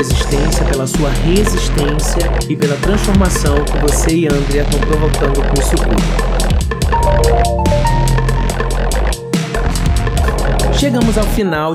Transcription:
Already playing: ambient pad C3 F3 G#3 F4
0.10 wobble bass F1, ambient pad A#4, kick, closed hi-hat, crash
0.21 cross-stick
0.31 closed hi-hat
0.52 wobble bass G#1, closed hi-hat
0.73 closed hi-hat
0.94 detuned saw bass D#1, snare, closed hi-hat
1.15 closed hi-hat
1.36 detuned saw bass F1, closed hi-hat
1.47 cross-stick
1.57 cross-stick, closed hi-hat
1.78 wobble bass F1, closed hi-hat
1.89 cross-stick
1.99 closed hi-hat
2.20 wobble bass G#1, closed hi-hat
2.41 closed hi-hat
2.62 snare, closed hi-hat
2.83 wobble bass F1, cross-stick, closed hi-hat
2.94 detuned saw bass F1
3.04 closed hi-hat
3.15 kick
3.25 closed hi-hat
3.36 detuned saw bass G1, cross-stick
3.46 wobble bass F1, ambient pad G#4, kick, closed hi-hat
3.57 cross-stick
3.67 closed hi-hat
3.88 wobble bass G#1, closed hi-hat
4.09 closed hi-hat
4.30 detuned saw bass D#1, snare, closed hi-hat
4.51 closed hi-hat
4.72 detuned saw bass F1, closed hi-hat
4.83 cross-stick
4.93 cross-stick, closed hi-hat
5.14 wobble bass F1, closed hi-hat
5.24 cross-stick
5.35 closed hi-hat
5.56 wobble bass G#1, closed hi-hat
5.77 wobble bass F1, closed hi-hat
5.98 wobble bass F1, snare, closed hi-hat
6.19 cross-stick, closed hi-hat
6.40 wobble bass E1, closed hi-hat
6.50 kick
6.61 kick, closed hi-hat
6.71 cross-stick
6.82 wobble bass F1, ambient pad A#4, kick, closed hi-hat
6.92 cross-stick
7.03 closed hi-hat
7.24 wobble bass G#1, closed hi-hat
7.45 closed hi-hat
7.66 detuned saw bass D#1, snare, closed hi-hat
7.87 closed hi-hat
8.08 detuned saw bass F1, closed hi-hat
8.18 cross-stick
8.29 cross-stick, closed hi-hat
8.50 wobble bass F1, closed hi-hat
8.60 cross-stick
8.71 closed hi-hat
8.92 wobble bass G#1, closed hi-hat
9.12 closed hi-hat
9.33 snare, closed hi-hat
9.54 wobble bass F1, cross-stick, closed hi-hat
9.65 detuned saw bass F1
9.75 closed hi-hat
9.86 kick
9.96 closed hi-hat
10.07 detuned saw bass G1, cross-stick
10.17 wobble bass F1, ambient pad D#5, kick, closed hi-hat
10.28 cross-stick
10.38 closed hi-hat
10.59 wobble bass G#1, closed hi-hat
10.80 closed hi-hat
11.01 detuned saw bass D#1, snare, closed hi-hat
11.22 closed hi-hat

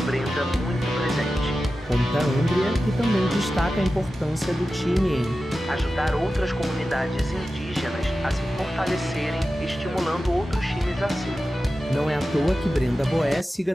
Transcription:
Already playing: tonewheel organ D4 F#4 B4
0.00 fingered electric bass B1, distorted electric guitar B2
0.26 fingered electric bass F2, distorted electric guitar F3, ride
0.54 fingered electric bass B1, distorted electric guitar B2, kick, ride
0.81 fingered electric bass B1, distorted electric guitar B2, ride
1.09 fingered electric bass D2, distorted electric guitar D3, snare, ride
1.37 kick, ride
1.64 tonewheel organ G4 C5 D#5, kick, ride
1.83 tonewheel organ F#4 B4 D5
1.92 fingered electric bass B1, distorted electric guitar B2, kick, ride
2.20 fingered electric bass B1, distorted electric guitar B2, snare, ride
2.48 fingered electric bass F2, distorted electric guitar F3, ride
2.75 fingered electric bass B1, distorted electric guitar B2, kick, ride
3.03 fingered electric bass B1, distorted electric guitar B2, ride
3.31 fingered electric bass D2, distorted electric guitar D3, snare, ride
3.58 kick, ride
3.86 fingered electric bass B1, kick, ride
4.14 fingered electric bass B1, ride
4.41 fingered electric bass B1, snare, ride
4.68 fingered electric bass B1, electric slide guitar A4, ride
4.96 fingered electric bass D2, electric slide guitar F#4, kick, ride
5.14 electric slide guitar A4
5.24 electric slide guitar F#4, ride
5.41 electric slide guitar A4
5.51 fingered electric bass E2, electric slide guitar B4, snare, ride
5.79 fingered electric bass E2, electric slide guitar B4, kick, ride
6.07 fingered electric bass B1, kick, ride
6.34 fingered electric bass B1, kick, ride
6.63 fingered electric bass B1, snare, ride
6.91 fingered electric bass B1, ride
7.19 fingered electric bass D2, kick, ride
7.47 ride
7.75 fingered electric bass E2, electric slide guitar F#4 D5, snare, ride
8.03 fingered electric bass E2, electric slide guitar F#4 D5, kick, ride
8.31 fingered electric bass B1, electric slide guitar F#4 D5, kick, ride
8.58 fingered electric bass B1, electric slide guitar B4 E5, ride
8.86 fingered electric bass B1, electric slide guitar B4 E5, snare, ride
9.14 fingered electric bass B1, electric slide guitar B4 E5, ride
9.42 fingered electric bass D2, electric slide guitar D5, kick, ride
9.70 ride
9.97 fingered electric bass E2, snare, ride
10.25 fingered electric bass E2, kick, ride
10.53 fingered electric bass B1, electric slide guitar A5, kick, ride
10.70 electric slide guitar F#5
10.81 fingered electric bass B1, electric slide guitar E5, kick, ride
10.97 electric slide guitar D5
11.08 fingered electric bass B1, electric slide guitar F#5, snare, ride
11.25 electric slide guitar E5
11.36 fingered electric bass B1, electric slide guitar D5, ride
11.54 electric slide guitar B4
11.65 fingered electric bass D2, electric slide guitar E5, kick, ride
11.81 electric slide guitar D5
11.93 electric slide guitar B4, ride
12.07 electric slide guitar A4
12.20 fingered electric bass E2, electric slide guitar D5, snare, ride
12.48 fingered electric bass E2, electric slide guitar B4, kick, ride
12.76 fingered electric bass B1, kick, ride
13.04 fingered electric bass B1, electric slide guitar D5, ride
13.19 electric slide guitar E5
13.31 fingered electric bass B1, electric slide guitar F#5, snare, ride

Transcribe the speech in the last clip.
Brenda muito presente. Conta Andrea, que também destaca a importância do time em ajudar outras comunidades indígenas a se fortalecerem, estimulando outros times assim. Não é à toa que Brenda Boé siga